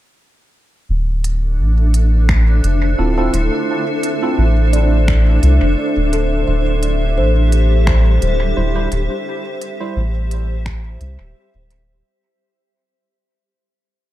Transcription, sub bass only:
0.89 D1
1.59 A1
2.64 F1
2.98 D1
3.33 D1
4.38 A1
5.43 C2
5.62 F1
5.96 D1
6.47 D1
7.17 A1
8.22 D1
8.57 D1
8.92 D1
9.96 A1
11.01 C2
11.20 D1
11.54 D1

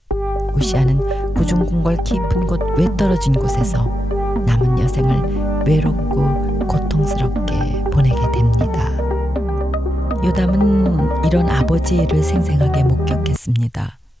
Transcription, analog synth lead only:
0.11 G4
0.61 F#4
0.99 G4
1.36 D4
2.11 A#4
2.61 A4
2.99 A#4
3.36 G4
4.11 G4
4.61 F#4
4.99 G4
5.36 D4
6.11 G4
6.61 F#4
6.99 G4
7.36 D4
8.11 A#4
8.61 A4
8.99 A#4
9.36 G4
10.11 A#4
10.61 A4
10.99 A#4
11.36 G4
12.11 G4
12.61 F#4
12.99 G4

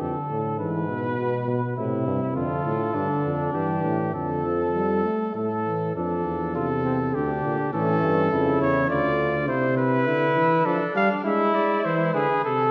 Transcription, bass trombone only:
0.01 F2
0.30 A2
0.60 G#2
1.19 B2
1.48 B2
1.77 A2
2.07 G2
2.35 F2
2.65 A2
2.95 G2
3.24 F2
3.54 G2
3.83 A2
4.13 F2
5.35 A2
5.96 F2
6.26 E2
7.15 D2
7.45 A#2
7.74 A2
8.03 G2
8.32 F2
8.61 E2
8.90 D2

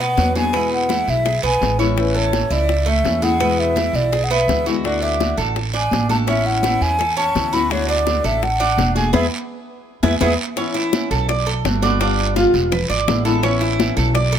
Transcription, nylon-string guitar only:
0.17 F#3 B3 D4 F#4
0.36 F#3 B3 D4 F#4
0.54 B2 E3 G#3 B3 E4
0.89 E3 G#3 B3 E4
1.25 muted nylon-string guitar stroke
1.61 E3 G#3 B3 E4
1.79 E3 G#3 B3 E4
1.96 E3 A3 C#4 E4
2.32 E3 A3 C#4 E4
2.69 muted nylon-string guitar stroke
3.04 E3 A3 C#4 E4
3.22 A3 C#4 E4
3.40 B2 E3 G#3 B3 E4
3.76 E3 G#3 B3 E4
4.13 muted nylon-string guitar stroke
4.48 E3 G#3 B3 E4
4.67 E3 G#3 B3 E4
4.84 D3 A3 D4 F#4
5.20 D3 A3 D4 F#4
5.56 muted nylon-string guitar stroke
5.91 D3 A3 D4 F#4
6.09 A3 D4 F#4
6.27 E3 B3 C#4 E4
6.63 E3 B3 C#4 E4
6.99 muted nylon-string guitar stroke
7.35 E3 B3 C#4 E4
7.53 B3 C#4 E4
7.71 D3 A3 D4 F#4
8.06 D3 A3 D4 F#4
8.42 muted nylon-string guitar stroke
8.78 D3 A3 D4 F#4
8.95 A3 D4 F#4
9.13 G#3 B3 E4
10.03 G#3 B3 E4
10.21 G#3 B3 E4
10.56 E3 B3 C#4 E4
10.93 E3 B3 C#4 E4
11.29 muted nylon-string guitar stroke
11.64 D3 A3 B3 F#4
11.82 D3 A3 B3 F#4
12.00 G3 B3 F4
12.36 G3 B3 F4
12.72 muted nylon-string guitar stroke
13.07 D3 G#3 B3 E4
13.25 D3 G#3 B3 E4
13.43 E3 B3 C#4 E4
13.79 E3 B3 C#4 E4
14.15 muted nylon-string guitar stroke

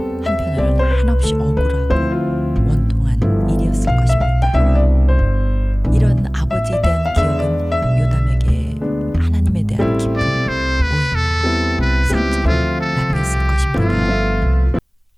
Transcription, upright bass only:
Already playing: E2
0.58 C2
1.24 D2
1.57 C#2
1.90 D2
2.56 A1
3.22 G1
3.88 B1
4.20 B1
4.54 C2
5.19 G1
5.85 B1
6.18 C2
6.50 A1
6.83 D#2
7.16 E2
7.82 B1
8.48 D2
9.14 E2
9.47 G#1
9.80 A1
10.34 muted upright bass stroke
10.46 C2
10.79 D2
11.12 E2
11.78 C2
12.11 C#2
12.44 D2
12.99 muted upright bass stroke
13.10 C2
13.65 muted upright bass stroke
13.76 G1
14.42 C2
14.75 B1

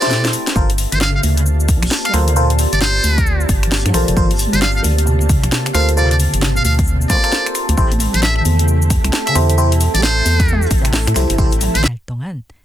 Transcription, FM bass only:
0.56 G1
0.92 G1
1.23 D2
1.83 A#1
2.14 D2
2.73 G1
3.04 D2
3.49 G1
3.86 G2
3.94 A#1
4.08 F1
4.17 G1
4.53 G1
4.84 D2
5.43 A#1
5.74 D2
6.34 G1
6.65 D2
7.69 D2
7.78 A1
8.14 A1
8.45 E2
9.04 C2
9.35 E2
9.94 A1
10.26 E2
10.71 A1
11.07 A2
11.16 C2
11.30 G1
11.38 A1
11.75 A1

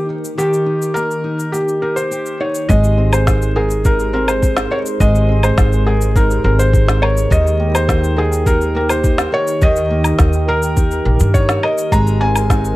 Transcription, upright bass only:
2.69 G#1
5.00 G#1
5.58 G#1
6.44 G#1
7.31 D#2
9.62 D#2
10.19 D#2
11.05 A#1
11.20 G2
11.92 G#1

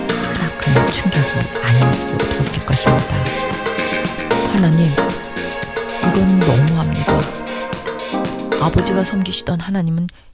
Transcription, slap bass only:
0.09 A#1
0.23 A#1
0.36 A#1
0.75 A#1
1.14 F2
1.81 F1
2.46 G#1
2.87 G#1
3.25 D#2
3.51 G#2
3.78 D#2
3.92 D#2
4.18 D#2
4.57 A#1
4.98 A#1
5.36 F2
6.03 F1
8.78 A#1

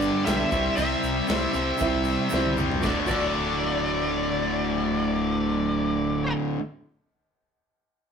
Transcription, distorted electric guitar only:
Already playing: G2 D3 G3
0.24 G2 D3 G3
0.51 C3 G3 C4
0.77 C3 G3 C4
1.28 C3 G3 C4
1.54 C3 G3 C4
1.81 C3 G3 C4
2.33 C3 G3 C4
2.57 C3 G3 C4
2.82 D2 A2 D3 A3 F#4
3.08 D2 A2 D3 A3 F#4

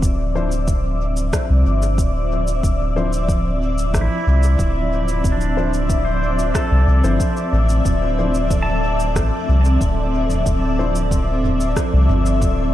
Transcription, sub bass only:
0.02 D1
1.50 C2
1.66 G1
1.98 D1
2.63 D1
3.94 A1
4.27 C2
4.59 D1
5.24 D1
6.71 C2
6.87 C2
7.04 G1
7.53 A1
7.85 D1
9.16 A1
9.49 C2
9.81 D1
10.46 D1
11.93 C2
12.09 G1
12.42 D1

